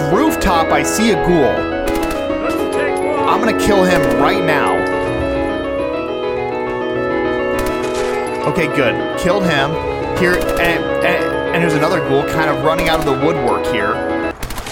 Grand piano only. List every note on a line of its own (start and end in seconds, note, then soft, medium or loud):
0.00 0.16 C#4 medium
0.11 0.30 E4 loud
0.26 0.45 D#4 medium
0.40 0.59 C#4 medium
0.55 0.74 D#4 loud
0.69 0.88 E4 medium
0.84 0.97 G#4 loud
0.98 1.17 G#4 loud
1.13 1.32 F#4 medium
1.28 1.47 D#4 loud
1.42 1.61 B4 loud
1.57 1.76 E4 medium
1.72 1.90 C#4 medium
1.86 2.05 E4 loud
2.01 2.20 D#4 loud
2.15 2.34 C#4 medium
2.29 2.49 D#4 loud
2.45 2.63 E4 loud
2.59 2.72 G#4 loud
2.73 2.92 G#4 loud
2.88 3.07 F#4 loud
3.03 3.22 D#4 loud
3.18 3.36 A4 loud
3.32 3.51 E4 loud
3.46 3.65 C#4 loud
3.61 3.80 E4 loud
3.75 3.94 D#4 medium
3.90 4.09 C#4 loud
4.05 4.24 D#4 loud
4.19 4.38 E4 medium
4.34 4.47 G#4 loud
4.48 4.67 G#4 loud
4.63 4.82 F#4 medium
4.78 4.96 D#4 medium
4.92 5.11 A4 loud
5.06 5.25 E4 medium
5.21 5.40 C#4 medium
5.36 5.54 E4 loud
5.50 5.69 D#4 medium
5.65 5.84 C#4 medium
5.79 5.98 D#4 loud
5.94 6.13 E4 medium
6.08 6.21 G#4 medium
6.23 6.42 G#4 loud
6.38 6.56 F#4 medium
6.52 6.71 D#4 medium
6.66 6.85 A4 loud
6.81 7.00 E4 medium
6.96 7.15 C#4 medium
7.10 7.29 E4 loud
7.24 7.44 D#4 medium
7.39 7.58 C#4 medium
7.54 7.73 D#4 loud
7.68 7.87 E4 medium
7.83 7.96 G#4 medium
7.97 8.17 G#4 loud
8.12 8.31 F#4 medium
8.27 8.46 D#4 medium
8.41 8.60 A4 loud
8.56 8.75 E4 medium
8.70 8.89 C#4 medium
8.85 9.04 E4 loud
8.99 9.18 D#4 medium
9.14 9.33 C#4 medium
9.28 9.48 D#4 loud
9.43 9.62 E4 medium
9.58 9.71 A4 medium
9.72 9.91 A4 loud
9.87 10.06 G#4 medium
10.01 10.20 D#4 medium
10.16 10.35 B4 loud
10.30 10.49 E4 medium
10.45 10.64 C#4 medium
10.60 10.79 E4 loud
10.74 10.93 D#4 medium
10.89 11.08 C#4 medium
11.03 11.22 D#4 loud
11.18 11.37 E4 medium
11.32 11.45 A4 medium
11.47 11.66 A4 loud
11.61 11.80 G#4 medium
11.76 11.95 D#4 medium
11.90 12.10 B4 loud
12.05 12.24 E4 medium
12.20 12.39 C#4 medium
12.34 12.53 E4 loud
12.49 12.68 D#4 medium
12.63 12.83 C#4 medium
12.78 12.97 D#4 loud
12.93 13.12 E4 medium
13.07 13.20 G#4 medium
13.22 13.41 G#4 loud
13.37 13.55 F#4 medium
13.51 13.70 D#4 medium
13.66 13.85 B4 loud
13.81 13.99 E4 medium
13.95 14.14 C#4 medium
14.09 14.28 E4 loud
14.23 14.31 D#4 loud